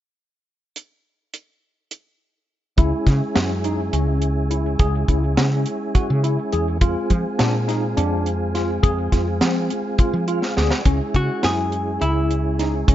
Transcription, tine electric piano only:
2.78 3.07 E4 medium
3.35 3.50 C#4 medium
3.65 3.79 D#4 medium
3.93 4.22 C#4 medium
4.51 4.65 E4 medium
4.80 4.94 G#4 medium
5.09 5.23 E4 medium
5.38 5.67 C#4 medium
5.95 6.09 F#4 medium
6.24 6.38 E4 medium
6.53 6.67 G#4 medium
6.81 7.11 F4 medium
7.39 7.53 D4 medium
7.68 7.83 D#4 medium
7.97 8.26 D4 medium
8.55 8.69 F4 medium
8.83 8.98 G#4 medium
9.12 9.27 F4 medium
9.41 9.70 C4 medium
9.99 10.14 F4 medium
10.28 10.43 F4 medium
10.57 10.72 G#4 medium
10.86 11.00 C#4 medium
11.15 11.29 C#4 medium
11.44 11.73 E4 medium
12.01 12.30 E4 medium
12.59 12.74 D#4 medium
12.88 12.95 C#4 medium

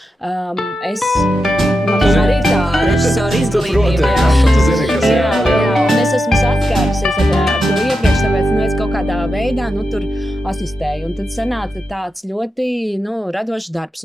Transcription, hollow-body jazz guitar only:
1.45 1.85 G3 medium
1.88 2.01 A3 medium
2.01 2.41 D4 medium
2.45 2.53 D4 medium
2.74 3.56 E4 medium
4.03 4.43 G3 medium
4.47 4.86 A3 medium
4.89 4.94 B3 medium
5.03 5.30 C4 medium
5.32 5.37 B3 medium
5.46 5.73 A3 medium
5.76 5.88 D4 medium
5.89 6.29 D4 medium
6.33 7.58 D4 medium

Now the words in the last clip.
um, es Man tu tomēr zini. ir tā režisora izglītība. jā, tu zini, kas jā, jādara. Jā. jā, un es esmu saskārusies ar, ar to iepriekš, tāpēc nu, es kaut kādā veidā nu, tur asistēju. Un tad sanāca tāds ļoti nu, radošs darbs.